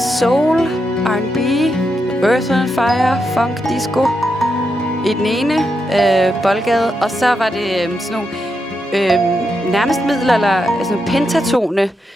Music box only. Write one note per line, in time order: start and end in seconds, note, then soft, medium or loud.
0.00 2.06 F#5 medium
2.89 3.67 F#5 medium
3.66 4.00 G#5 medium
4.05 4.24 A#5 loud
4.23 4.40 B5 loud
4.41 5.61 A#5 loud
5.58 5.98 G#5 medium
5.98 6.71 F5 medium
9.10 9.85 F5 medium
9.89 10.29 G#5 medium
10.29 10.67 A#5 medium
10.68 11.56 A#5 medium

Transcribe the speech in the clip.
soul, R&B, Earth and Fire, funk, disco i den ene øh, boldgade, og så var det øhm, sådan nogle øhm, nærmest middel- eller altså sådan pentatone